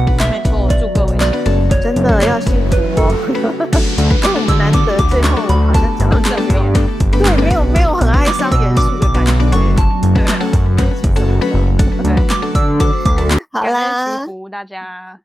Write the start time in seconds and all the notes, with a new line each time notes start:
Already playing: B1 D3 F#3 B3 F#4, riser
0.07 B3 D4 F#4 B4, kick
0.20 E5, snare, clap, closed hi-hat
0.45 B1 B3 D4 F#4 B4, kick, closed hi-hat
0.70 D5, kick, closed hi-hat
0.95 B1, kick, closed hi-hat
1.08 closed hi-hat
1.20 D5, snare, clap, closed hi-hat
1.33 B3 D4 F#4 B4
1.46 F#1 C#3 A3 C#4 F#4 A4, closed hi-hat
1.71 C#5, kick, closed hi-hat
1.96 F#1, closed hi-hat
2.09 A3 C#4 F#4 A4, kick
2.21 C#5, snare, clap, closed hi-hat
2.46 F#1 A3 C#4 F#4 B4, kick, closed hi-hat
2.72 B4, kick, closed hi-hat
2.97 F#1 A4, kick, closed hi-hat
3.10 closed hi-hat
3.35 A3 C#4 F#4 B4
3.73 D3 F#3 A3 D4 F#4 A4, kick, closed hi-hat, crash, downlifter
3.98 D2, closed hi-hat
4.10 F#3 A3 D4 F#4 B4, kick
4.23 D6, snare, clap, closed hi-hat
4.36 F#3 A3 D4 F#4 A4
4.48 D3 E6, kick, closed hi-hat
4.73 F#3 A3 D4 F#4 A4 D6, kick, closed hi-hat
4.99 D2 D6, kick, closed hi-hat
5.11 F#3 A3 D4 F#4 B4, closed hi-hat
5.24 C#6, snare, clap, closed hi-hat
5.36 F#3 A3 D4 F#4 A4
5.49 D2 B5, closed hi-hat
5.74 D3 A3 B3 D4 G4 A4 A5, kick, closed hi-hat
6.00 G1, closed hi-hat
6.12 A3 B3 D4 G4 A4, kick
6.25 snare, clap, closed hi-hat
6.37 A3 B3 D4 G4 A4
6.50 G2, kick, closed hi-hat
6.75 A3 B3 D4 G4 A4, kick, closed hi-hat
7.00 G1, kick, closed hi-hat
7.13 A3 B3 D4 G4 B4, closed hi-hat
7.25 snare, clap, closed hi-hat
7.38 A3 B3 D4 G4 B4
7.51 B1 F#3 B3 D4 F#4 B4, kick, closed hi-hat
7.76 kick, closed hi-hat
8.01 B1, closed hi-hat
8.14 F#3 B3 D4 F#4 B4, kick
8.26 D6, snare, clap, closed hi-hat
8.39 F#3 B3 D4 F#4 C#5
8.51 B2 E6, kick, closed hi-hat
8.77 F#3 B3 D4 F#4 D5 D6, kick, closed hi-hat
9.02 B1 D6, kick, closed hi-hat
9.14 F#3 B3 D4 F#4 B4, closed hi-hat
9.27 snare, clap, closed hi-hat
9.40 F#3 B3 D4 F#4 D5
9.52 F#1 C#3 F#3 A3 C#4 F#4 A4 C#6, closed hi-hat
9.78 A5, kick, closed hi-hat
10.03 F#1, closed hi-hat
10.15 F#3 A3 C#4 F#4 B4, kick
10.28 snare, clap, closed hi-hat
10.40 F#3 A3 C#4 F#4 A4
10.53 F#2, kick, closed hi-hat
10.78 F#3 A3 C#4 F#4 B4, kick, closed hi-hat
11.04 F#1, kick, closed hi-hat
11.16 F#3 A3 C#4 F#4 A4, closed hi-hat
11.41 F#3 A3 C#4 F#4 B4
11.54 F#1
11.79 D3 F#3 A3 D4 F#4 A4, kick, closed hi-hat
12.04 D2, closed hi-hat
12.17 F#3 A3 D4 F#4 B4, kick
12.30 D6, snare, clap, closed hi-hat
12.42 F#3 A3 D4 F#4 A4
12.55 D3 E6, kick, closed hi-hat
12.80 F#3 A3 D4 F#4 A4 D6, kick, closed hi-hat
13.05 D2 D6, kick, closed hi-hat
13.18 F#3 A3 D4 F#4 A4, closed hi-hat
13.31 snare, clap, closed hi-hat